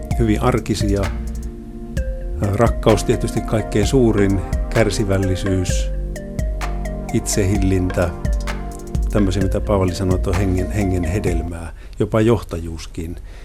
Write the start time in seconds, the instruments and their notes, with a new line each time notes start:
Already playing: analog synth pad D3 A3 A#3 F4
0.11 808-style bass A#1, synth pluck F5, kick, closed hi-hat
0.58 closed hi-hat
0.81 808-style bass A#1, synth pluck D5, kick, closed hi-hat
0.89 closed hi-hat
0.96 closed hi-hat
1.04 clap, closed hi-hat
1.27 closed hi-hat
1.35 closed hi-hat
1.43 closed hi-hat
1.97 808-style bass F1, analog synth pad D#3 A#3 C4 F4, synth pluck C5, kick, closed hi-hat
2.32 808-style bass F2
2.43 synth pluck D5, closed hi-hat
2.67 808-style bass F1, synth pluck D#5, kick, closed hi-hat
2.90 synth pluck F5, clap, closed hi-hat
3.13 synth pluck D#5, closed hi-hat
3.37 synth pluck F5, closed hi-hat
3.60 synth pluck D#5
3.83 808-style bass F1, analog synth pad G4, synth pluck F5, kick, closed hi-hat
4.18 cross-stick
4.30 closed hi-hat
4.53 808-style bass D#1, synth pluck D#5, kick, closed hi-hat
4.76 clap, closed hi-hat
4.99 closed hi-hat
5.23 synth pluck C5, closed hi-hat
5.46 synth pluck D5, cross-stick
5.69 808-style bass G1, analog synth pad D3 G3 A#3 F4, synth pluck C5, kick, closed hi-hat
6.16 synth pluck D5, closed hi-hat
6.39 808-style bass G1, synth pluck D#5, kick, closed hi-hat
6.62 synth pluck F5, clap, closed hi-hat
6.85 synth pluck D#5, closed hi-hat
7.09 synth pluck F5, closed hi-hat
7.33 synth pluck D#5
7.55 808-style bass G1, synth pluck F5, kick, closed hi-hat
7.90 cross-stick
8.02 closed hi-hat
8.25 808-style bass G1, synth pluck D5, kick, closed hi-hat
8.33 closed hi-hat
8.40 closed hi-hat
8.48 clap, closed hi-hat
8.72 closed hi-hat
8.79 closed hi-hat
8.87 closed hi-hat
8.95 808-style bass G1, kick, closed hi-hat
9.03 closed hi-hat
9.10 closed hi-hat
9.18 cross-stick
9.41 808-style bass A#1, analog synth pad D3 A3, synth pluck C5, kick, closed hi-hat
9.76 808-style bass A#2
9.88 synth pluck D5, closed hi-hat
10.11 808-style bass A#1, synth pluck D#5, kick, closed hi-hat
10.34 synth pluck F5, clap, closed hi-hat
10.57 synth pluck D#5, closed hi-hat
10.81 synth pluck F5, closed hi-hat
11.03 synth pluck D#5
11.27 808-style bass A#1, synth pluck F5, kick, closed hi-hat